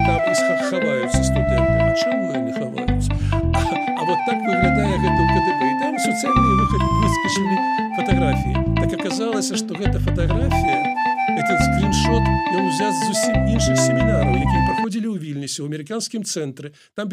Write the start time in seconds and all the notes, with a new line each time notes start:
Already playing: A1 G5
0.05 E4
0.19 E5
0.27 D4
0.38 C4
0.60 C4 D5
0.73 C5
0.82 A3
1.03 B3 E5
1.14 C2 C4
1.36 D4
1.47 C2
1.58 E4
1.68 A1
1.80 E4
2.02 muted clean electric guitar stroke
2.12 C4
2.35 C4
2.56 A3
2.78 B3
2.88 G1 B3
3.10 D4
3.21 G1
3.32 E4
3.43 E1
3.54 E4 G5
3.65 A5
3.69 G5
3.76 D4
3.88 B3
3.97 A5 B5
4.09 B3
4.19 G5
4.31 A3
4.40 G5
4.45 F5
4.53 B3
4.62 D2 C4
4.84 D4 A5
4.90 B5
4.96 D2 A5
5.07 E4
5.17 C2
5.29 E4
5.50 D4
5.61 C4
5.83 C4
5.92 F5 G5
6.05 A3
6.26 B3 D6
6.36 C2 C4
6.59 D4
6.69 C2 C6
6.80 E4
6.91 A1
7.03 E4
7.13 B5
7.25 D4
7.36 G3
7.46 A5
7.57 C4
7.78 A3
7.90 G5
8.00 B3
8.11 C2 C4
8.33 D4
8.45 C2
8.55 E4
8.66 A1
8.77 E4
9.00 D4
9.11 C4
9.33 C4
9.54 A3
9.75 muted clean electric guitar stroke
9.85 G1 B3
10.08 D4
10.19 G1
10.30 E4
10.41 E1
10.51 E4 G5
10.62 G5
10.73 D4
10.85 B3
10.96 A5
11.06 B3
11.16 G5
11.28 A3
11.39 F5
11.50 B3
11.59 D2 C4
11.82 D4 A5
11.92 D2
12.05 E4
12.14 C2
12.26 E4
12.46 D4
12.58 C4
12.80 C4
13.02 A3
13.14 E5
13.23 B3
13.34 C2 C4
13.56 D4 E5
13.67 C3
13.78 E4
14.00 C2 E4
14.22 D4 G5
14.34 C4
14.44 C2 B5
14.50 A5
14.55 C4
14.78 A3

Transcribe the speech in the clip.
там і хаваюцца студэнты А чего яны хаваюцца а, а вот так выглядае гэта ў КДБ. І там суцэльныя выход выскочылі фотографии. Так аказалася что гэта фотография этот скриншот ён узят зусім іншых семінараў якія праходзілі ў вільнісе у американскім цэнтры там